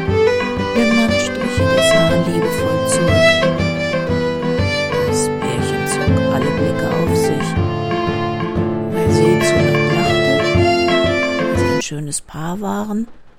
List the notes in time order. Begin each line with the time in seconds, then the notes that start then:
0.07 G3 B3 D4 G4 A4, bodhran
0.25 B4, bodhran
0.40 G3 B3 D4 G4, bodhran
0.49 bodhran
0.57 G3 B3 D4 G4 B4, bodhran
0.74 D5, bodhran
0.91 G3 B3 D4 G4, bodhran
1.08 G3 B3 D4 G4 D5, bodhran
1.25 C5, bodhran
1.41 G3 B3 D4 G4 B4, bodhran
1.57 A2 E3 A3 C4 E4 C5, bodhran
1.75 E5, bodhran
1.91 E3 A3 C4 E4, bodhran
2.00 bodhran
2.08 A2 E3 A3 C4 E4 C5, bodhran
2.27 A4, bodhran
2.41 E3 A3 C4 E4 B4, bodhran
2.58 A2 E3 A3 C4 E4 C5, bodhran
2.76 bodhran
2.92 E3 A3 C4 E4, bodhran
3.08 E3 G3 B3 E4 E5, bodhran
3.27 bodhran
3.42 E3 G3 B3 E4 C5, bodhran
3.52 bodhran
3.57 E3 G3 B3 E4 D5, bodhran
3.75 D5, bodhran
3.92 E3 G3 B3 E4 C5, bodhran
4.08 E3 G3 B3 E4 B4, bodhran
4.26 bodhran
4.41 E3 G3 B3 E4 B4, bodhran
4.57 D3 G3 B3 D4 D5, bodhran
4.77 bodhran
4.91 D3 G3 B3 D4 B4, bodhran
5.00 bodhran
5.06 D3 G3 B3 D4 A4, bodhran
5.27 bodhran
5.37 D3 G3 A4
5.41 B3 D4 G4, bodhran
5.56 D3 G3 B3 D4 G4, bodhran
5.76 bodhran
5.90 D3 G3 B3 D4, bodhran
6.01 D5
6.06 A2 E3 A3 C4 E4 C5, bodhran
6.26 bodhran
6.40 E3 A3 C4 E4 B4, bodhran
6.50 bodhran
6.57 A2 E3 A3 C4 E4 C5, bodhran
6.75 C5, bodhran
6.89 E3 A3 C4 E4 B4, bodhran
7.07 A2 E3 A3 C4 E4 A4, bodhran
7.23 G4, bodhran
7.39 E3 A3 C4 E4, bodhran
7.55 D2 A2 F3 A3 D4 F4, bodhran
7.59 F4
7.75 bodhran
7.90 F3 A3 D4 E4, bodhran
7.99 bodhran
8.07 D2 A2 F3 A3 D4, bodhran
8.25 bodhran
8.40 F3 A3 D4 E4, bodhran
8.55 D2 A2 F3 A3 D4 E4, bodhran
8.73 bodhran
8.90 F3 A3 D4 E4 A4
8.94 A4
9.06 D2 A2 D3 A3 D4 F4 A4, bodhran
9.11 A4
9.25 D5
9.39 D3 A3 D4 F4 E5, bodhran
9.56 D2 A2 D3 A3 D4 F4 D5, bodhran
9.75 bodhran
9.89 D3 A3 D4 F4 F5, bodhran
9.94 F5
10.04 D2 A2 D3 A3 D4 F4 E5, bodhran
10.10 E5
10.15 bodhran
10.38 D3 A3 D4 F4 D5, bodhran
10.44 D5
10.54 F3 A3 C4 F4 F5, bodhran
10.59 F5
10.88 F3 A3 C4 F4 E5, bodhran
11.04 F3 A3 C4 F4 D5, bodhran
11.23 bodhran
11.39 F3 A3 C4 F4 C5, bodhran
11.54 F3 A3 C4 F4 B4, bodhran
11.63 bodhran